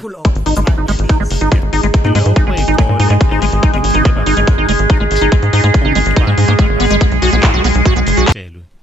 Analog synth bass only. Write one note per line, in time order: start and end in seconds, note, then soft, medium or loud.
0.35 0.43 G#1 medium
0.46 0.53 G#1 loud
0.57 0.64 G#1 medium
0.78 0.85 G#1 medium
0.88 0.95 G#1 loud
0.99 1.06 G#1 medium
1.20 1.27 G#1 medium
1.30 1.38 F#1 loud
1.41 1.48 G#1 medium
1.62 1.69 G#1 medium
1.73 1.80 G#1 loud
1.83 1.90 G#1 medium
2.04 2.12 G#2 medium
2.15 2.22 G#2 loud
2.26 2.33 G#2 medium
2.47 2.54 G#1 medium
2.57 2.64 G#1 loud
2.68 2.75 G#1 medium
2.89 2.96 G#2 medium
3.00 3.07 G#2 loud
3.10 3.17 G#2 medium
3.31 3.38 G#1 medium
3.42 3.49 G#1 loud
3.52 3.59 G#1 medium
3.73 3.81 G#1 medium
3.84 3.91 G#1 loud
3.95 4.02 G#1 loud
4.16 4.23 G#1 medium
4.26 4.33 G#1 loud
4.37 4.44 G#1 loud
4.58 4.65 G#1 medium
4.69 4.76 F#1 loud
4.79 4.86 G#1 medium
5.00 5.07 G#1 medium
5.11 5.18 G#1 medium
5.21 5.28 G#1 medium
5.42 5.50 G#2 medium
5.53 5.60 G#2 loud
5.64 5.71 G#2 medium
5.85 5.92 G#1 medium
5.95 6.02 G#1 loud
6.06 6.13 G#1 loud
6.27 6.34 G#2 medium
6.38 6.45 G#2 loud
6.48 6.55 G#2 medium
6.69 6.76 G#1 medium
6.80 6.87 G#1 loud
6.90 6.98 G#1 medium
7.12 7.19 B1 medium
7.22 7.29 B1 loud
7.33 7.40 B1 medium
7.54 7.61 B1 medium
7.64 7.71 B1 medium
7.75 7.82 B1 loud
7.96 8.03 B1 medium
8.07 8.14 F#1 loud
8.17 8.24 B1 medium